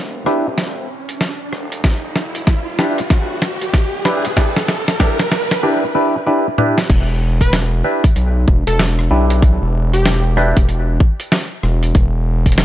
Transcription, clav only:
0.00 0.24 D4 medium
0.00 0.23 E4 medium
0.00 0.24 G4 medium
0.00 0.24 B4 medium
0.26 0.47 D4 medium
0.26 0.47 E4 medium
0.26 0.47 G4 medium
0.26 0.47 B4 medium
2.79 3.00 D4 medium
2.79 3.00 E4 medium
2.79 3.00 G4 medium
2.79 3.00 B4 medium
4.05 4.26 D4 medium
4.05 4.26 E4 medium
4.05 4.26 G4 medium
4.05 4.26 B4 medium
4.37 4.57 D4 medium
4.37 4.57 E4 medium
4.37 4.57 G4 medium
4.37 4.57 B4 medium
5.00 5.21 D4 medium
5.00 5.21 E4 medium
5.00 5.21 G4 medium
5.00 5.21 B4 medium
5.63 5.84 D4 medium
5.63 5.84 E4 medium
5.63 5.84 G4 medium
5.63 5.84 B4 medium
5.95 6.15 D4 medium
5.95 6.15 E4 medium
5.95 6.15 G4 medium
5.95 6.15 B4 medium
6.27 6.47 D4 medium
6.27 6.47 E4 medium
6.27 6.47 G4 medium
6.27 6.47 B4 medium
6.58 6.79 D4 medium
6.58 6.79 E4 medium
6.58 6.79 G4 medium
6.58 6.79 B4 medium
7.84 8.05 D4 medium
7.84 8.05 E4 medium
7.84 8.05 G4 medium
7.84 8.05 B4 medium
9.11 10.34 D4 medium
9.11 10.34 E4 medium
9.11 10.34 G4 medium
9.11 10.34 B4 medium
10.37 10.57 D4 medium
10.37 10.57 E4 medium
10.37 10.57 G4 medium
10.37 10.57 B4 medium

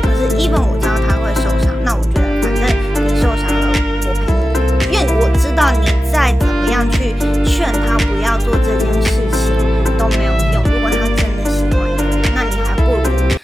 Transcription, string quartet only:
0.00 2.14 C3 medium
0.00 6.37 G3 medium
0.00 2.14 A3 medium
0.00 2.14 E4 medium
2.16 4.26 D3 medium
2.16 8.49 A#3 medium
2.16 4.26 F4 medium
4.28 6.39 C3 medium
4.28 6.39 E4 medium
6.41 8.51 D3 medium
6.41 12.74 G3 medium
6.41 8.51 F4 medium
8.53 10.64 C3 medium
8.53 10.64 A3 medium
8.53 10.63 E4 medium
10.66 12.76 D3 medium
10.66 13.37 A#3 medium
10.66 12.76 F4 medium
12.79 13.37 C3 medium
12.79 13.37 G3 medium
12.79 13.37 E4 medium

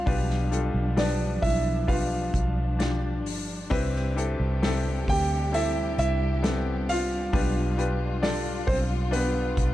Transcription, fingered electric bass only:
0.07 0.71 B1 loud
0.74 1.39 B1 medium
1.42 2.30 B1 medium
2.34 3.25 B1 loud
3.25 3.68 G1 medium
3.71 4.36 C2 loud
4.40 5.04 C2 medium
5.08 5.95 D2 medium
5.98 7.29 C2 loud
7.33 8.64 B1 medium
8.68 9.53 B1 medium
9.57 9.73 B1 medium

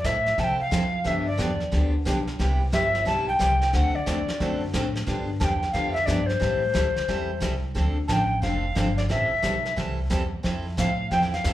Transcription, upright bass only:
0.04 0.37 A2 medium
0.38 0.70 C3 medium
0.72 1.04 F2 medium
1.05 1.38 G2 medium
1.39 1.71 E2 medium
1.73 2.05 D2 medium
2.06 2.38 B1 medium
2.39 2.72 C2 medium
2.73 3.05 G1 medium
3.07 3.39 B1 medium
3.40 3.72 C2 medium
3.74 3.93 D2 medium
3.95 muted upright bass stroke soft
4.07 4.39 E2 medium
4.41 4.73 F#2 medium
4.74 5.06 A2 medium
5.08 5.40 G2 medium
5.41 5.73 E2 medium
5.74 6.07 F2 medium
6.08 6.40 G2 medium
6.41 6.74 A2 medium
6.75 6.95 D2 medium
6.96 muted upright bass stroke soft
7.09 7.41 E2 medium
7.42 7.74 C2 medium
7.76 8.08 D2 medium
8.09 8.41 A1 medium
8.43 8.75 F1 medium
8.76 9.09 G1 medium
9.10 9.30 A1 medium
9.32 muted upright bass stroke soft
9.44 9.76 B1 medium
9.77 10.09 C2 medium
10.11 10.43 E2 medium
10.44 10.77 F2 medium
10.78 11.10 A2 medium
11.12 11.44 E2 medium
11.45 11.53 F2 medium

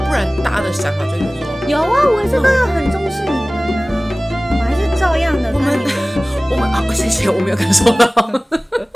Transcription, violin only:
0.00 0.19 G5 medium
0.17 0.59 E5 medium
0.59 0.78 C5 medium
0.80 1.02 D5 medium
1.01 1.43 E5 medium
1.41 1.85 D5 medium
1.83 2.27 C5 medium
2.25 2.67 A#4 medium
2.66 3.09 F5 medium
3.07 3.29 G5 medium
3.28 3.51 A5 loud
3.49 3.90 F5 medium
3.90 4.13 D5 medium
4.11 4.33 E5 medium
4.32 4.75 F5 loud
4.73 5.16 E5 loud
5.14 5.55 D5 medium
5.55 5.98 C5 medium
5.97 6.40 D5 medium
6.38 6.60 E5 medium
6.58 6.80 G5 loud
6.79 7.19 E5 medium
7.20 7.38 C5 medium
7.61 8.03 A5 loud
8.01 8.06 A#5 loud

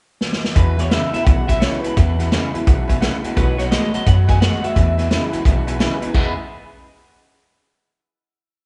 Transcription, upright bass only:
0.56 0.96 E2 medium
1.14 muted upright bass stroke medium
1.27 1.67 B1 medium
1.85 muted upright bass stroke medium
1.97 2.37 E2 medium
2.55 muted upright bass stroke medium
2.67 3.07 B1 medium
3.24 muted upright bass stroke medium
3.37 3.77 B1 loud
3.95 muted upright bass stroke medium
4.07 4.46 F#2 medium
4.64 muted upright bass stroke medium
4.76 5.16 E2 medium
5.34 muted upright bass stroke medium
5.45 5.85 B1 medium
6.04 muted upright bass stroke medium
6.15 6.35 E2 loud

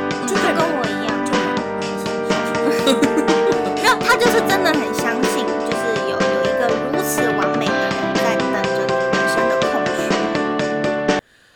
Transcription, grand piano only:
0.00 0.56 G2 medium
0.00 0.56 D3 medium
0.00 0.11 B3 medium
0.00 0.11 D4 medium
0.00 0.11 G4 medium
0.00 0.12 B4 medium
0.11 0.28 B3 medium
0.11 0.28 D4 medium
0.11 0.28 G4 medium
0.11 0.28 B4 medium
0.35 0.52 B3 medium
0.35 0.52 D4 medium
0.35 0.53 G4 medium
0.35 0.53 B4 medium
0.59 0.77 B3 medium
0.59 0.77 D4 medium
0.59 0.77 G4 medium
0.59 0.77 D5 medium
0.84 1.01 B3 medium
0.84 1.02 D4 medium
0.84 1.02 G4 medium
0.84 1.02 B4 medium
1.08 1.25 B3 medium
1.08 1.25 D4 medium
1.08 1.26 G4 medium
1.08 1.26 B4 medium
1.33 1.50 B3 medium
1.33 1.50 D4 medium
1.33 1.50 G4 medium
1.33 1.50 B4 loud
1.57 2.26 G2 medium
1.57 2.26 G3 medium
1.57 1.96 A#3 medium
1.57 1.96 D#4 medium
1.57 1.96 G4 medium
1.57 1.96 A#4 medium
2.06 2.23 A#3 medium
2.06 2.23 D#4 medium
2.06 2.23 G4 medium
2.06 2.23 A#4 medium
2.30 2.47 A#3 medium
2.30 2.47 D#4 medium
2.30 2.48 G4 medium
2.30 2.48 A#4 medium
2.54 2.72 A#3 medium
2.54 2.72 D#4 medium
2.54 2.72 G4 medium
2.54 2.72 A#4 medium
2.79 2.96 A#3 medium
2.79 2.96 D#4 medium
2.79 2.96 G4 medium
2.79 2.96 A#4 medium
3.03 3.20 A#3 medium
3.03 3.20 D#4 medium
3.03 3.21 G4 medium
3.03 3.21 A4 medium
3.03 3.26 A5 medium
3.27 3.45 A#3 medium
3.27 3.45 D#4 medium
3.27 3.45 G4 medium
3.27 3.45 A#4 loud
3.27 3.50 G5 medium
3.52 4.21 G2 medium
3.52 3.91 A3 medium
3.52 3.91 D4 medium
3.52 3.91 F#4 medium
3.52 3.91 A4 medium
3.52 3.75 F#5 medium
4.01 4.18 A3 medium
4.01 4.18 D4 medium
4.01 4.18 F#4 medium
4.01 4.18 A4 medium
4.25 4.43 A3 medium
4.25 4.43 D4 medium
4.25 4.43 F#4 medium
4.25 4.43 A4 loud
4.50 4.67 A3 medium
4.50 4.67 D4 medium
4.50 4.67 F#4 medium
4.50 4.67 B4 medium
4.74 4.91 A3 medium
4.74 4.91 D4 medium
4.74 4.92 F#4 medium
4.74 4.92 B4 medium
4.98 5.16 A3 medium
4.98 5.16 D4 medium
4.98 5.16 F#4 medium
4.98 5.16 A4 medium
5.23 5.40 A3 medium
5.23 5.40 D4 medium
5.23 5.40 F#4 medium
5.23 5.40 B4 loud
5.47 5.64 A3 medium
5.47 5.64 D4 medium
5.47 5.65 F#4 medium
5.47 5.65 A4 medium
5.71 6.41 G2 medium
5.71 6.41 G3 medium
5.71 5.89 C4 medium
5.71 5.89 E4 medium
5.71 5.89 G4 medium
5.71 5.89 C5 loud
5.96 6.13 C4 medium
5.96 6.13 E4 medium
5.96 6.13 G4 medium
5.96 6.14 C5 medium
6.20 6.37 C4 medium
6.20 6.38 E4 medium
6.20 6.38 G4 medium
6.20 6.38 C5 loud
6.44 6.62 C4 medium
6.44 6.62 E4 medium
6.44 6.62 G4 medium
6.44 6.62 D5 medium
6.69 7.38 A2 medium
6.69 6.86 D4 medium
6.69 6.87 F#4 medium
6.69 6.87 A4 medium
6.69 6.87 D5 medium
6.93 7.11 D4 medium
6.93 7.11 F#4 medium
6.93 7.11 A4 medium
6.93 7.11 D5 medium
7.18 7.35 D4 loud
7.18 7.35 F#4 medium
7.18 7.35 A4 medium
7.18 7.35 D5 loud
7.42 7.60 D4 medium
7.42 7.60 F#4 medium
7.42 7.60 A4 medium
7.42 7.60 D5 medium
7.67 8.36 G2 medium
7.67 7.84 C4 medium
7.67 7.84 E4 medium
7.67 7.84 G4 medium
7.67 7.84 C5 loud
7.91 8.09 C4 medium
7.91 8.09 E4 medium
7.91 8.09 G4 medium
7.91 8.09 C5 medium
8.15 8.33 C4 medium
8.15 8.33 E4 medium
8.15 8.33 G4 medium
8.15 8.33 C5 medium
8.40 8.57 C4 medium
8.40 8.57 E4 medium
8.40 8.57 G4 medium
8.40 8.57 B4 medium
8.63 8.81 C4 medium
8.63 8.81 E4 medium
8.63 8.81 G4 medium
8.63 8.81 C5 medium
8.88 9.06 C4 medium
8.88 9.06 E4 medium
8.88 9.06 G4 medium
8.88 9.06 C5 medium
9.12 9.30 C4 medium
9.12 9.30 E4 medium
9.12 9.30 G4 medium
9.12 9.30 C5 loud
9.37 9.55 C4 loud
9.37 9.55 E4 medium
9.37 9.55 G4 medium
9.37 9.55 C5 loud
9.62 10.31 A2 medium
9.62 9.79 D4 loud
9.62 9.79 F#4 medium
9.62 9.79 A4 medium
9.62 9.79 D5 loud
9.86 10.03 D4 medium
9.86 10.04 F#4 medium
9.86 10.04 A4 medium
9.86 10.04 C5 medium
10.10 10.28 D4 medium
10.10 10.28 F#4 medium
10.10 10.28 A4 medium
10.10 10.28 D5 medium
10.35 10.52 D4 medium
10.35 10.52 F#4 medium
10.35 10.52 A4 medium
10.35 10.52 D5 medium
10.59 10.77 D4 medium
10.59 10.77 F#4 medium
10.59 10.77 A4 medium
10.59 10.77 D5 medium
10.84 11.01 D4 medium
10.84 11.01 F#4 medium
10.84 11.01 A4 medium
10.84 11.01 D5 medium
11.09 11.19 D4 medium
11.09 11.19 F#4 medium
11.09 11.19 A4 loud
11.09 11.19 D5 loud
11.09 11.19 F#5 medium

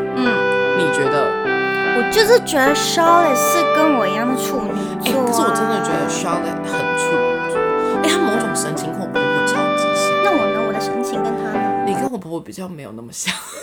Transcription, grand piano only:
0.00 0.20 G2 medium
0.00 0.23 G3 loud
0.00 0.24 C4 loud
0.00 0.24 E4 loud
0.00 0.25 G4 loud
0.23 0.62 G3 medium
0.23 0.62 C4 medium
0.23 0.62 E4 medium
0.23 0.63 G4 medium
0.64 1.02 G3 medium
0.64 1.02 C4 medium
0.64 1.03 E4 medium
0.64 1.03 G4 medium
1.04 1.42 G3 medium
1.04 1.42 C4 medium
1.04 1.43 E4 medium
1.04 1.43 A4 medium
1.44 1.82 G3 medium
1.44 1.83 C4 medium
1.44 1.83 E4 medium
1.44 1.83 F#5 medium
1.84 2.23 G3 loud
1.84 2.23 C4 medium
1.84 2.23 E4 loud
1.84 2.23 F#5 loud
2.25 2.63 G3 medium
2.25 2.64 C4 medium
2.25 2.64 E4 medium
2.25 2.64 G4 medium
2.66 3.84 A2 medium
2.66 3.04 G3 loud
2.66 3.04 A3 medium
2.66 3.04 D4 medium
2.66 3.05 G4 loud
3.06 3.44 G3 loud
3.06 3.45 A3 medium
3.06 3.45 D4 medium
3.06 3.45 G4 loud
3.47 3.85 G3 medium
3.47 3.85 A3 medium
3.47 3.85 D4 medium
3.47 3.86 G4 medium
3.87 4.26 G3 medium
3.87 4.26 A3 medium
3.87 4.26 D4 medium
3.87 4.26 F#4 medium
4.28 4.66 G3 medium
4.28 4.67 A3 medium
4.28 4.67 D4 medium
4.28 4.67 G4 medium
4.68 5.07 G3 medium
4.68 5.07 A3 medium
4.68 5.08 D4 medium
4.68 5.08 A4 loud
5.09 5.48 G3 loud
5.09 5.48 A3 medium
5.09 5.48 D4 medium
5.09 5.49 A4 loud
5.50 5.89 G3 medium
5.50 5.89 A3 medium
5.50 5.89 D4 medium
5.50 5.90 G4 medium
5.90 7.09 B2 medium
5.90 6.29 G3 loud
5.90 6.30 B3 loud
5.90 6.30 D4 loud
5.90 6.30 E4 loud
6.31 6.70 G3 loud
6.31 6.70 B3 loud
6.31 6.70 D4 loud
6.31 6.70 E4 loud
6.72 7.10 G3 medium
6.72 7.11 B3 medium
6.72 7.11 D4 medium
6.72 7.11 G4 medium
7.12 7.51 G3 medium
7.12 7.51 B3 medium
7.12 7.51 D4 medium
7.12 7.51 F#4 medium
7.53 7.91 G3 medium
7.53 7.92 B3 medium
7.53 7.92 D4 medium
7.53 7.92 F#4 medium
7.93 8.32 G3 medium
7.93 8.32 B3 medium
7.93 8.32 D4 medium
7.93 8.32 G4 medium
8.33 8.72 G3 loud
8.33 8.72 B3 medium
8.33 8.72 D4 medium
8.33 8.73 E4 loud
8.74 9.12 G3 medium
8.74 9.13 B3 medium
8.74 9.13 D4 medium
8.74 9.13 F#4 medium
9.14 10.31 D3 medium
9.14 9.52 G3 medium
9.14 9.53 B3 medium
9.14 9.53 D4 medium
9.14 9.53 G4 loud
9.54 9.92 G3 medium
9.54 9.93 B3 medium
9.54 9.93 D4 medium
9.54 9.93 G4 loud
9.94 10.32 G3 medium
9.94 10.32 B3 medium
9.94 10.33 D4 medium
9.94 10.33 G4 medium
10.33 10.72 G3 medium
10.33 10.72 B3 medium
10.33 10.72 D4 medium
10.33 10.73 G4 medium
10.73 11.12 G3 medium
10.73 11.12 B3 medium
10.73 11.13 D4 medium
10.73 11.13 G4 loud
11.14 11.52 G3 medium
11.14 11.52 B3 medium
11.14 11.53 D4 medium
11.14 11.53 A4 loud
11.54 11.92 G3 loud
11.54 11.92 B3 loud
11.54 11.93 D4 loud
11.54 11.93 G4 loud
11.94 12.08 G2 medium
11.94 12.08 G3 medium
11.94 12.08 C4 medium
11.94 12.08 E4 medium
11.94 12.08 G4 loud

